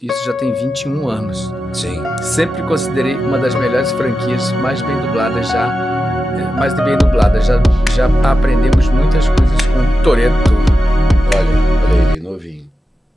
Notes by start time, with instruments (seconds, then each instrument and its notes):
0.09 ambient pad D#2 A#2 F#3 F#4 C#5, synth texture C#4 F#4 D#5 F6, harp C#5
2.05 harp F5
3.55 harp C#5, synth texture C#5
5.49 harp F#5
6.57 harp F5
6.78 harp D#5
7.00 808-style bass D#1, ambient pad D#3 A#3 D#4 F#4 C#5, synth texture C#4 F#4 F5, kick
7.22 808-style bass D#1, kick
7.54 808-style bass F1
7.65 808-style bass D#1, kick
7.87 finger snap
8.08 808-style bass D#1
8.73 808-style bass D#1, kick
9.38 808-style bass D#1, kick
9.59 finger snap
10.46 808-style bass D#1, synth texture F#5, kick
10.67 808-style bass D#1, kick
11.10 808-style bass D#1, kick
11.32 finger snap
11.54 808-style bass D#1
11.86 808-style bass A#1
12.02 808-style bass D#1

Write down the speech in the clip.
Isso já tem 21 anos. Sim. Sempre considerei uma das melhores franquias, mais bem dubladas já, eh, mais de bem dubladas. Já, já aprendemos muitas coisas com Toreto. Olha, olha ele, novinho.